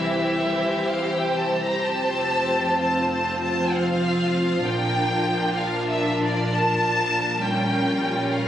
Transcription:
0.00 1.62 C2 soft
0.00 1.63 C2 soft
0.00 1.66 E3 soft
0.00 1.66 E4 soft
0.00 2.78 G4 soft
0.00 4.67 C5 soft
0.00 0.88 E5 soft
0.88 1.13 F5 soft
1.14 1.38 G5 soft
1.38 1.63 A5 soft
1.63 1.87 A#5 soft
1.86 4.63 F1 soft
1.86 4.63 F2 soft
1.86 7.39 F3 soft
1.86 4.63 C4 soft
1.86 2.80 A5 medium
2.81 7.43 F4 soft
2.81 3.10 A5 medium
3.11 3.42 A5 soft
3.43 3.74 A5 medium
3.75 4.67 F5 medium
4.65 8.47 A#1 soft
4.65 8.47 A#2 soft
4.65 7.40 D4 soft
4.65 8.47 A#4 soft
4.65 5.57 G5 medium
5.57 5.89 F5 medium
5.90 6.23 E5 medium
6.24 6.56 D5 medium
6.55 7.44 A5 medium
7.42 8.47 G3 soft
7.42 8.47 C#4 soft
7.42 8.47 F4 soft
7.42 8.32 G5 medium
8.32 8.47 F5 medium

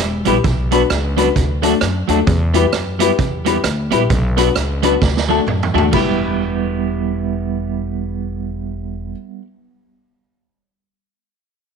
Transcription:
0.00 0.22 E1 loud
0.25 0.41 A#1 medium
0.25 0.36 G3 medium
0.25 0.36 B3 medium
0.25 0.37 E4 medium
0.25 0.36 E4 medium
0.25 0.37 G4 medium
0.25 0.36 G4 medium
0.25 0.36 B4 loud
0.25 closed hi-hat medium
0.44 0.83 B1 loud
0.44 kick loud
0.44 closed hi-hat medium
0.71 0.82 F#3 medium
0.71 0.81 B3 loud
0.71 0.82 B3 medium
0.71 0.81 D4 medium
0.71 0.82 D4 medium
0.71 0.82 F#4 medium
0.71 0.82 B4 loud
0.71 closed hi-hat loud
0.90 1.29 C#2 loud
0.90 cross-stick loud
0.90 closed hi-hat medium
1.17 1.27 F#3 medium
1.17 1.27 B3 medium
1.17 1.28 B3 medium
1.17 1.27 D4 medium
1.17 1.28 D4 loud
1.17 1.27 F#4 medium
1.17 1.28 F#4 loud
1.17 1.27 B4 loud
1.17 closed hi-hat loud
1.35 1.75 D2 medium
1.35 muted clean electric guitar stroke medium
1.35 kick loud
1.35 closed hi-hat medium
1.62 1.73 F#3 medium
1.62 1.72 A3 medium
1.62 1.73 A3 medium
1.62 1.73 D4 medium
1.62 1.73 D4 loud
1.62 1.73 F#4 medium
1.62 1.74 F#4 medium
1.62 1.73 A4 loud
1.62 closed hi-hat loud
1.81 2.05 F#2 medium
1.81 cross-stick loud
1.81 closed hi-hat medium
2.08 2.24 D#2 medium
2.08 2.19 F#3 medium
2.08 2.19 A3 medium
2.08 2.18 A3 medium
2.08 2.19 D4 loud
2.08 2.18 D4 medium
2.08 2.19 F#4 medium
2.08 2.19 A4 medium
2.08 closed hi-hat medium
2.27 2.66 E2 loud
2.27 kick loud
2.27 closed hi-hat medium
2.54 2.65 G3 medium
2.54 2.65 B3 loud
2.54 2.64 B3 loud
2.54 2.65 E4 medium
2.54 2.64 E4 medium
2.54 2.65 G4 loud
2.54 2.65 G4 medium
2.54 2.65 B4 loud
2.54 closed hi-hat loud
2.73 3.12 F#2 medium
2.73 cross-stick loud
2.73 closed hi-hat medium
2.99 3.10 G3 medium
2.99 3.10 B3 medium
2.99 3.10 B3 loud
2.99 3.11 E4 medium
2.99 3.10 E4 medium
2.99 3.11 G4 loud
2.99 3.10 G4 medium
2.99 3.10 B4 loud
2.99 closed hi-hat loud
3.18 3.57 E2 medium
3.18 3.25 G4 soft
3.18 3.24 B4 soft
3.18 muted clean electric guitar stroke soft
3.18 kick loud
3.18 closed hi-hat medium
3.45 3.56 G3 medium
3.45 3.56 B3 medium
3.45 3.56 B3 loud
3.45 3.56 E4 medium
3.45 3.57 G4 medium
3.45 3.56 G4 medium
3.45 3.56 B4 loud
3.45 closed hi-hat loud
3.64 3.88 D2 loud
3.64 muted clean electric guitar stroke soft
3.64 cross-stick loud
3.64 closed hi-hat medium
3.91 4.07 A#1 loud
3.91 4.02 G3 medium
3.91 4.01 B3 medium
3.91 4.02 B3 medium
3.91 4.02 E4 loud
3.91 4.01 E4 medium
3.91 4.02 G4 loud
3.91 4.02 G4 medium
3.91 4.02 B4 loud
3.91 closed hi-hat medium
4.10 4.49 B1 loud
4.10 kick loud
4.10 closed hi-hat medium
4.37 4.48 F#3 medium
4.37 4.47 B3 loud
4.37 4.48 B3 medium
4.37 4.47 D4 medium
4.37 4.48 D4 loud
4.37 4.47 F#4 medium
4.37 4.48 F#4 loud
4.37 4.47 B4 loud
4.37 closed hi-hat loud
4.55 4.95 C#2 loud
4.55 cross-stick loud
4.55 closed hi-hat medium
4.83 4.93 F#3 medium
4.83 4.93 B3 loud
4.83 4.94 B3 loud
4.83 4.93 D4 medium
4.83 4.94 D4 medium
4.83 4.93 F#4 medium
4.83 4.94 F#4 loud
4.83 4.93 B4 loud
4.83 closed hi-hat loud
5.01 5.40 D2 medium
5.01 muted clean electric guitar stroke soft
5.01 kick loud
5.01 snare medium
5.17 snare medium
5.29 5.39 F#3 medium
5.29 5.39 A3 medium
5.29 5.40 A3 medium
5.29 5.39 D4 medium
5.29 5.40 D4 loud
5.29 5.39 F#4 medium
5.29 5.40 F#4 loud
5.29 5.39 A4 loud
5.47 5.70 F#2 loud
5.47 mid tom medium
5.63 floor tom medium
5.74 5.90 D#2 medium
5.74 5.85 F#3 medium
5.74 5.84 A3 loud
5.74 5.85 A3 medium
5.74 5.84 D4 medium
5.74 5.86 D4 medium
5.74 5.84 F#4 medium
5.74 5.86 F#4 medium
5.74 5.85 A4 medium
5.74 floor tom medium
5.92 9.12 E1 loud
5.92 9.42 G3 medium
5.92 9.11 B3 medium
5.92 9.44 B3 medium
5.92 9.12 E4 medium
5.92 9.45 E4 medium
5.92 9.12 G4 medium
5.92 9.12 B4 loud
5.92 kick loud
5.92 crash medium
5.97 9.47 G4 medium

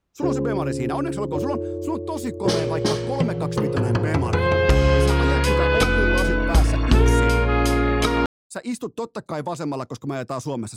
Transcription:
0.22 1.30 C#2 soft
0.22 1.30 C#3 soft
0.22 1.05 C#4 medium
0.22 1.06 F4 soft
0.22 1.06 G#4 medium
0.22 1.06 C5 medium
1.33 2.41 F2 soft
1.33 2.17 D#4 medium
1.33 2.17 F4 soft
1.33 2.17 A4 soft
1.33 2.18 C#5 medium
2.45 4.64 A#1 medium
2.45 4.64 A#2 medium
2.45 3.28 F4 medium
2.45 3.28 G#4 medium
2.45 3.29 A#4 medium
2.45 3.29 C#5 medium
2.45 snare soft
2.85 snare soft
3.20 high tom medium
3.56 4.40 F4 soft
3.56 4.40 G#4 soft
3.56 4.40 A#4 soft
3.56 4.40 C5 medium
3.56 mid tom medium
3.77 mid tom medium
3.95 mid tom medium
4.14 floor tom medium
4.33 5.39 F4 medium
4.33 5.40 G#4 medium
4.33 5.02 C5 medium
4.33 floor tom medium
4.52 floor tom medium
4.68 5.76 C#2 loud
4.68 5.76 C#3 medium
4.68 5.79 F3 medium
4.68 5.79 G#3 soft
4.68 8.26 C#4 medium
4.68 5.51 C#4 medium
4.68 5.51 F4 medium
4.68 5.78 G#4 medium
4.68 5.52 G#4 medium
4.68 5.52 C5 medium
4.68 kick medium
4.68 crash medium
5.07 5.44 A#4 medium
5.07 closed hi-hat soft
5.44 6.51 D#4 soft
5.44 6.51 G#4 medium
5.44 6.55 B4 medium
5.44 closed hi-hat medium
5.79 6.50 F1 medium
5.79 6.90 D#3 medium
5.79 6.63 A3 medium
5.79 6.90 A3 medium
5.79 6.62 C#4 soft
5.79 6.63 D#4 soft
5.79 6.90 F4 medium
5.79 6.63 F4 soft
5.79 cross-stick loud
5.79 closed hi-hat medium
6.17 closed hi-hat soft
6.55 6.88 A1 medium
6.55 kick medium
6.55 closed hi-hat medium
6.90 8.26 A#1 medium
6.90 7.98 A#2 medium
6.90 8.26 F3 medium
6.90 8.26 G#3 medium
6.90 7.74 A#3 medium
6.90 8.26 A#3 medium
6.90 7.74 C#4 medium
6.90 7.99 C#4 medium
6.90 7.74 F4 medium
6.90 7.99 F4 medium
6.90 6.98 G4 medium
6.90 7.44 A#4 medium
6.90 kick medium
6.90 closed hi-hat medium
6.99 7.78 G#4 medium
7.29 closed hi-hat soft
7.48 7.66 G#4 medium
7.65 8.01 G#4 medium
7.65 closed hi-hat medium
8.02 8.26 A#3 medium
8.02 8.26 C#4 soft
8.02 8.26 C#4 medium
8.02 8.26 F4 soft
8.02 8.26 F4 medium
8.02 8.26 A#4 medium
8.02 cross-stick loud
8.02 closed hi-hat medium

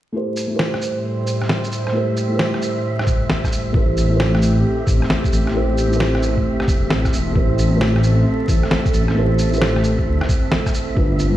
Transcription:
0.12 3.71 A2 medium
0.12 3.72 G3 medium
0.12 0.46 A3 medium
0.12 0.48 E4 medium
0.12 0.48 G4 medium
0.12 3.71 C5 medium
0.12 3.73 E5 medium
0.16 0.49 C5 medium
0.37 shaker medium
0.47 1.91 A3 medium
0.47 1.92 E4 medium
0.53 1.93 G4 medium
0.53 1.95 C5 medium
0.59 snare medium
0.74 cross-stick soft
0.82 shaker medium
1.27 shaker medium
1.42 cross-stick soft
1.49 snare medium
1.64 shaker soft
1.72 shaker medium
1.87 cross-stick soft
1.92 2.26 A3 medium
1.92 2.28 E4 medium
1.92 2.29 G4 medium
1.96 2.29 C5 medium
2.17 shaker medium
2.28 3.71 A3 medium
2.28 3.72 E4 medium
2.33 3.74 G4 medium
2.33 3.75 C5 medium
2.39 snare medium
2.54 cross-stick soft
2.62 shaker medium
2.99 cross-stick medium
3.07 kick loud
3.07 shaker medium
3.30 snare loud
3.44 kick medium
3.44 cross-stick soft
3.44 shaker soft
3.52 shaker medium
3.72 4.64 A1 medium
3.72 4.06 A3 medium
3.72 10.92 A3 medium
3.72 10.92 C4 medium
3.72 4.08 E4 medium
3.72 7.32 G4 medium
3.72 4.09 G4 medium
3.72 11.37 E5 medium
3.72 kick loud
3.76 4.09 C5 medium
3.97 shaker medium
4.08 5.51 A3 medium
4.08 5.52 E4 medium
4.13 5.54 G4 medium
4.13 5.55 C5 medium
4.20 snare loud
4.35 cross-stick soft
4.42 shaker medium
4.87 5.01 A1 medium
4.87 kick loud
4.87 shaker medium
5.02 cross-stick soft
5.10 snare loud
5.24 kick medium
5.24 shaker soft
5.32 5.54 A1 medium
5.32 shaker medium
5.47 cross-stick soft
5.53 6.44 A1 loud
5.53 5.86 A3 medium
5.53 5.89 E4 medium
5.53 5.89 G4 medium
5.53 5.90 C5 medium
5.78 shaker medium
5.88 7.31 A3 medium
5.88 7.33 E4 medium
5.92 7.34 G4 medium
5.92 7.35 C5 medium
5.92 shaker soft
6.00 cross-stick medium
6.00 snare loud
6.15 cross-stick soft
6.23 shaker medium
6.37 kick medium
6.60 cross-stick medium
6.68 6.89 E1 medium
6.68 kick loud
6.68 shaker medium
6.90 7.15 A1 loud
6.90 snare loud
7.05 kick medium
7.05 cross-stick soft
7.05 shaker soft
7.13 7.35 E1 loud
7.13 shaker medium
7.33 8.25 A1 loud
7.33 7.67 A3 medium
7.33 7.69 E4 medium
7.33 7.70 G4 medium
7.33 10.93 A4 medium
7.33 kick loud
7.37 7.70 C5 medium
7.59 shaker medium
7.69 9.12 A3 medium
7.69 9.13 E4 medium
7.74 9.15 G4 medium
7.74 9.16 C5 medium
7.81 snare loud
7.96 cross-stick soft
8.04 shaker medium
8.48 8.62 A1 medium
8.48 kick loud
8.48 shaker medium
8.63 cross-stick soft
8.71 snare loud
8.86 kick loud
8.86 shaker soft
8.94 9.15 A1 loud
8.94 shaker medium
9.08 cross-stick soft
9.14 10.08 A1 medium
9.14 9.47 A3 medium
9.14 9.50 E4 medium
9.14 9.50 G4 medium
9.18 9.51 C5 medium
9.39 shaker medium
9.49 10.93 A3 medium
9.49 10.94 E4 medium
9.53 10.95 G4 medium
9.53 10.97 C5 medium
9.53 shaker soft
9.62 cross-stick medium
9.62 snare loud
9.76 cross-stick soft
9.84 shaker medium
9.99 kick medium
10.06 10.20 D2 medium
10.21 cross-stick medium
10.29 kick loud
10.29 shaker medium
10.52 snare loud
10.66 kick medium
10.66 cross-stick soft
10.66 shaker soft
10.74 shaker medium
10.94 11.37 G1 loud
10.94 11.28 G3 medium
10.94 11.37 G3 medium
10.94 11.30 D4 medium
10.94 11.31 F4 medium
10.94 11.37 F4 medium
10.94 11.37 B4 medium
10.94 11.31 B4 medium
10.94 kick loud
11.19 shaker medium
11.30 11.37 G3 medium
11.30 11.37 D4 medium

